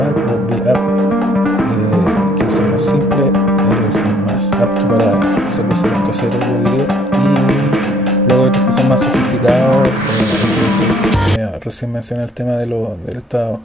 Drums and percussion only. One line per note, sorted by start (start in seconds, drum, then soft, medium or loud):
0.03 closed hi-hat medium
0.16 snare soft
0.27 closed hi-hat medium
0.51 closed hi-hat medium
0.75 closed hi-hat medium
0.98 closed hi-hat medium
1.21 closed hi-hat medium
1.46 open hi-hat medium
1.59 snare medium
1.70 closed hi-hat medium
1.93 closed hi-hat medium
2.07 snare soft
2.17 closed hi-hat medium
2.40 snare medium
2.40 closed hi-hat medium
2.47 snare medium
2.47 closed hi-hat medium
2.54 snare medium
2.54 closed hi-hat medium
2.58 snare medium
2.58 closed hi-hat medium
2.64 closed hi-hat medium
2.88 closed hi-hat medium
3.00 closed hi-hat soft
3.11 closed hi-hat medium
3.34 closed hi-hat medium
3.58 closed hi-hat medium
3.71 snare soft
3.82 closed hi-hat medium
3.95 snare soft
4.05 closed hi-hat medium
4.28 closed hi-hat medium
4.52 closed hi-hat medium
4.76 closed hi-hat medium
4.99 closed hi-hat medium
5.23 open hi-hat medium
5.37 snare medium
5.47 closed hi-hat medium
5.71 closed hi-hat medium
5.84 snare soft
5.95 closed hi-hat medium
6.18 closed hi-hat medium
6.31 closed hi-hat soft
6.41 closed hi-hat medium
6.66 closed hi-hat medium
6.79 closed hi-hat soft
6.90 closed hi-hat medium
7.14 closed hi-hat medium
7.36 closed hi-hat medium
7.49 snare medium
7.59 closed hi-hat medium
7.73 snare soft
7.83 closed hi-hat medium
8.06 closed hi-hat medium
8.29 closed hi-hat medium
8.54 closed hi-hat medium
8.77 closed hi-hat medium
9.02 open hi-hat medium
9.14 snare soft
9.25 closed hi-hat medium
9.48 snare medium
9.48 closed hi-hat medium
9.73 closed hi-hat medium
9.85 snare loud
9.85 closed hi-hat medium
10.09 closed hi-hat medium
10.20 snare medium
10.20 closed hi-hat medium
10.32 snare medium
10.32 closed hi-hat medium
10.43 snare medium
10.43 closed hi-hat medium
10.50 snare medium
10.50 closed hi-hat medium
10.56 snare medium
10.56 closed hi-hat medium
10.61 snare medium
10.61 closed hi-hat medium
10.67 closed hi-hat medium
10.79 snare soft
10.90 snare medium
10.90 closed hi-hat medium
11.04 snare loud
11.04 closed hi-hat medium
11.14 kick loud
11.14 closed hi-hat medium
11.14 closed hi-hat soft
11.14 crash medium
11.27 snare medium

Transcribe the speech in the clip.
o VAP, eh, que es el más simple, es el más apto para cerveceros caseros, yo diría. Y luego hay otros que son más sofisticados. Eh, de hecho, eh, recién mencioné el tema de, los de